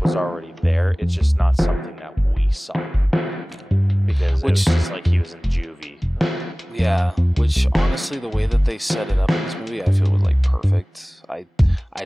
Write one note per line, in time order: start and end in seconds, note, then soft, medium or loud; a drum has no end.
0.05 snare loud
0.05 closed hi-hat medium
0.24 closed hi-hat soft
0.43 closed hi-hat medium
0.63 0.93 F2 medium
0.63 closed hi-hat soft
0.82 closed hi-hat medium
1.01 1.17 F2 medium
1.01 closed hi-hat soft
1.20 1.36 D2 medium
1.20 closed hi-hat medium
1.40 1.55 C2 medium
1.40 closed hi-hat soft
1.59 1.74 F1 medium
1.59 snare loud
1.59 closed hi-hat medium
1.78 closed hi-hat soft
1.98 closed hi-hat medium
2.17 2.32 G1 loud
2.17 closed hi-hat soft
2.36 2.51 G1 loud
2.36 closed hi-hat medium
2.56 closed hi-hat soft
2.75 snare medium
2.75 closed hi-hat medium
2.94 3.09 G1 medium
2.94 closed hi-hat soft
3.13 snare loud
3.13 closed hi-hat medium
3.32 closed hi-hat soft
3.52 closed hi-hat loud
3.71 4.11 G2 medium
3.71 closed hi-hat soft
3.90 closed hi-hat medium
4.09 4.40 C2 medium
4.09 closed hi-hat soft
4.29 closed hi-hat loud
4.48 4.63 G2 medium
4.48 closed hi-hat soft
4.67 4.82 E2 loud
4.67 snare loud
4.67 closed hi-hat medium
4.86 closed hi-hat soft
5.05 5.21 F2 loud
5.05 closed hi-hat medium
5.25 closed hi-hat soft
5.44 5.59 F1 loud
5.44 closed hi-hat medium
5.63 closed hi-hat soft
5.83 closed hi-hat loud
6.02 6.17 F1 medium
6.02 closed hi-hat soft
6.21 snare loud
6.21 closed hi-hat medium
6.40 closed hi-hat soft
6.59 closed hi-hat medium
6.79 7.09 F2 loud
6.79 closed hi-hat soft
6.98 closed hi-hat medium
7.17 7.32 F2 medium
7.17 closed hi-hat soft
7.36 7.52 D2 medium
7.36 closed hi-hat medium
7.56 7.71 C2 loud
7.56 closed hi-hat soft
7.75 7.90 F1 medium
7.75 snare loud
7.75 closed hi-hat medium
7.94 closed hi-hat soft
8.13 closed hi-hat loud
8.32 8.48 G1 loud
8.32 closed hi-hat soft
8.51 8.67 G1 loud
8.51 closed hi-hat medium
8.71 closed hi-hat soft
8.90 snare medium
8.90 closed hi-hat medium
9.09 9.25 G1 medium
9.09 closed hi-hat soft
9.29 snare loud
9.29 closed hi-hat medium
9.48 closed hi-hat soft
9.67 closed hi-hat medium
9.86 10.27 G2 medium
9.86 closed hi-hat soft
10.05 closed hi-hat medium
10.25 10.55 C2 medium
10.25 closed hi-hat soft
10.44 closed hi-hat medium
10.63 10.78 G2 medium
10.63 closed hi-hat soft
11.59 11.74 F1 loud
11.59 kick loud
11.59 closed hi-hat medium
11.59 tambourine soft
11.78 closed hi-hat soft